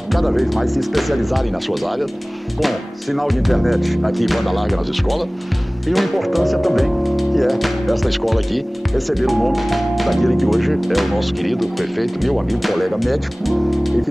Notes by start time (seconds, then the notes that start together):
0.07 G#3 B3
0.12 C#2 D#4, kick, closed hi-hat
0.16 F4
0.39 closed hi-hat
0.52 closed hi-hat
0.83 closed hi-hat
0.95 B1, snare, clap, closed hi-hat
1.36 kick, closed hi-hat
1.61 closed hi-hat
1.77 closed hi-hat
2.08 closed hi-hat
2.22 closed hi-hat
2.48 A#1, closed hi-hat
2.62 snare, clap, closed hi-hat
3.02 closed hi-hat
3.30 A#1, kick, closed hi-hat
3.40 F#3 A#3
3.45 D#2 C#4, kick, closed hi-hat
3.50 F4
3.72 closed hi-hat
3.85 closed hi-hat
4.16 closed hi-hat
4.28 C#2, snare, clap, closed hi-hat
4.69 kick, closed hi-hat
4.95 closed hi-hat
4.99 kick
5.10 closed hi-hat
5.41 closed hi-hat
5.52 B1, kick, closed hi-hat
5.83 closed hi-hat
5.95 C#4 A#4, snare, clap, closed hi-hat
6.24 F4 C#5
6.35 C#2 D#5, closed hi-hat
6.40 F#4
6.64 F4 C#5, closed hi-hat
6.73 G#3 B3
6.78 C#2 D#4, kick, closed hi-hat
6.83 F4
7.06 closed hi-hat
7.19 closed hi-hat
7.50 closed hi-hat
7.61 B1, snare, clap, closed hi-hat
7.89 closed hi-hat
8.03 kick, closed hi-hat
8.28 closed hi-hat
8.32 kick
8.43 closed hi-hat
8.75 closed hi-hat
8.85 kick, closed hi-hat
9.14 A#1, closed hi-hat
9.25 G#1 G#3 B3 D#4 G#5, closed hi-hat
9.30 F4
9.55 snare, closed hi-hat
9.69 A#1 F5, snare, closed hi-hat
9.98 snare, closed hi-hat
10.08 F#3 A#3
10.12 D#2 C#4, closed hi-hat
10.17 F4
10.39 closed hi-hat
10.53 closed hi-hat
10.83 closed hi-hat
10.95 C#2, snare, clap, closed hi-hat
11.37 closed hi-hat
11.62 closed hi-hat
11.77 closed hi-hat
12.08 closed hi-hat
12.20 B1, closed hi-hat
12.50 closed hi-hat
12.62 snare, clap, closed hi-hat
13.02 C#2, closed hi-hat
13.31 closed hi-hat
13.41 G#3 B3
13.45 C#2 D#4, closed hi-hat
13.50 F4
13.73 closed hi-hat
13.86 closed hi-hat